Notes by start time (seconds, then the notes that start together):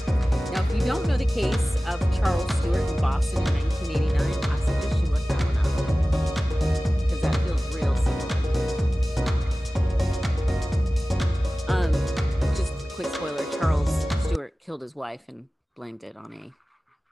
Already playing: D#5 D#6, downlifter
0.08 B1 C#4 D#4 F#4 A#4 B4, kick, cabasa
0.22 clap, cabasa
0.32 B1 C#4 D#4 F#4 G#4 A#4 B4, open hi-hat
0.46 closed hi-hat, cabasa
0.56 kick, clap, cabasa
0.70 A#4, closed hi-hat, cabasa
0.80 B1 C#4 D#4 F#4 A#4 B4, open hi-hat
0.94 open hi-hat, cabasa
1.04 kick, cabasa
1.18 closed hi-hat, cabasa
1.29 open hi-hat
1.42 B1 C#4 D#4 F#4 A#4 B4, closed hi-hat, cabasa
1.53 kick, clap, cabasa
1.67 closed hi-hat, cabasa
1.77 open hi-hat
1.91 closed hi-hat, cabasa
2.01 F#1 C#4 F4 F#4 A#4 C#5, kick, cabasa
2.15 cabasa
2.25 F#1 C#4 F4 F#4 A#4 C#5, open hi-hat
2.39 closed hi-hat, cabasa
2.50 kick, clap, cabasa
2.63 A#4, closed hi-hat, cabasa
2.74 F#1 C#4 F4 F#4 A#4 D#5, open hi-hat
2.88 closed hi-hat, cabasa
2.98 kick, cabasa
3.12 closed hi-hat, cabasa
3.22 open hi-hat
3.36 F#1 C#4 F4 F#4 A#4 C#5, closed hi-hat, cabasa
3.46 kick, clap, cabasa
3.60 closed hi-hat, cabasa
3.71 C#5, open hi-hat
3.84 closed hi-hat, cabasa
3.95 C#2 C#4 F4 G#4 A#4 B4 C#5, kick, cabasa
4.09 clap, cabasa
4.19 C#2 C#4 F4 G#4 B4 C#5, open hi-hat
4.33 closed hi-hat, cabasa
4.43 kick, clap, cabasa
4.57 closed hi-hat, cabasa
4.67 C#2 C#4 F4 G#4 B4 D#5, open hi-hat
4.81 open hi-hat, cabasa
4.91 kick, cabasa
5.05 closed hi-hat, cabasa
5.16 open hi-hat
5.30 C#2 C#4 F4 G#4 B4 C#5, closed hi-hat, cabasa
5.40 kick, clap, cabasa
5.54 closed hi-hat, cabasa
5.64 C#2 C#4 F4 G#4 B4 C#5, open hi-hat
5.78 C#2 C#4 F4 G#4 B4 C#5, closed hi-hat, cabasa
5.88 D#2 C#4 D#4 F#4 A#4 C#5, kick, cabasa
6.03 cabasa
6.12 D#2 C#4 D#4 F#4 A#4 C#5, open hi-hat
6.26 closed hi-hat, cabasa
6.37 kick, clap, cabasa
6.51 A#4, closed hi-hat, cabasa
6.61 D#2 C#4 D#4 F#4 A#4 D#5, open hi-hat
6.75 closed hi-hat, cabasa
6.85 kick, cabasa
6.99 closed hi-hat, cabasa
7.09 open hi-hat
7.23 D#2 C#4 D#4 F#4 G#4 A#4 C#5, closed hi-hat, cabasa
7.33 kick, clap, cabasa
7.47 closed hi-hat, cabasa
7.58 open hi-hat
7.72 closed hi-hat, cabasa
7.82 B1 C#4 D#4 F#4 A#4 B4, kick, cabasa
7.96 clap, cabasa
8.06 B1 C#4 D#4 F#4 G#4 A#4 B4, open hi-hat
8.20 closed hi-hat, cabasa
8.30 kick, clap, cabasa
8.44 A#4, closed hi-hat, cabasa
8.54 B1 C#4 D#4 F#4 A#4 B4, open hi-hat
8.68 open hi-hat, cabasa
8.79 kick, cabasa
8.92 closed hi-hat, cabasa
9.03 open hi-hat
9.17 B1 C#4 D#4 F#4 A#4 B4, closed hi-hat, cabasa
9.27 kick, clap, cabasa
9.41 closed hi-hat, cabasa
9.51 open hi-hat
9.65 closed hi-hat, cabasa
9.75 F#1 C#4 F4 F#4 A#4 C#5, kick, cabasa
9.90 cabasa
10.00 F#1 C#4 F4 F#4 A#4 C#5, open hi-hat
10.13 closed hi-hat, cabasa
10.24 kick, clap, cabasa
10.38 A#4, closed hi-hat, cabasa
10.48 F#1 C#4 F4 F#4 A#4 D#5, open hi-hat
10.62 closed hi-hat, cabasa
10.72 kick, cabasa
10.86 closed hi-hat, cabasa
10.96 open hi-hat
11.10 F#1 C#4 F4 F#4 A#4 C#5, closed hi-hat, cabasa
11.21 kick, clap, cabasa
11.34 closed hi-hat, cabasa
11.45 C#5, open hi-hat
11.59 closed hi-hat, cabasa
11.69 C#2 C#4 F4 G#4 A#4 B4 C#5, kick, cabasa
11.83 clap, closed hi-hat, cabasa
11.93 C#2 C#4 F4 G#4 B4 C#5, open hi-hat
12.07 closed hi-hat, cabasa
12.17 kick, clap, cabasa
12.31 closed hi-hat, cabasa
12.41 C#2 C#4 F4 G#4 B4 D#5, kick, open hi-hat
12.55 open hi-hat, cabasa
12.66 cabasa
12.80 closed hi-hat, cabasa
12.90 open hi-hat
13.04 C#4 F4 G#4 B4 C#5, closed hi-hat, cabasa
13.14 clap, cabasa
13.28 closed hi-hat, cabasa
13.38 C#4 F4 G#4 B4 C#5, open hi-hat
13.52 C#4 F4 G#4 B4 C#5, closed hi-hat, cabasa
13.62 D#2 C#4 D#4 F#4 A#4 C#5 C#6, kick, crash, cabasa
13.77 cabasa
13.87 D#2 C#4 D#4 F#4 A#4 C#5, open hi-hat
14.01 closed hi-hat, cabasa
14.11 kick, clap, cabasa
14.25 A#4, closed hi-hat, cabasa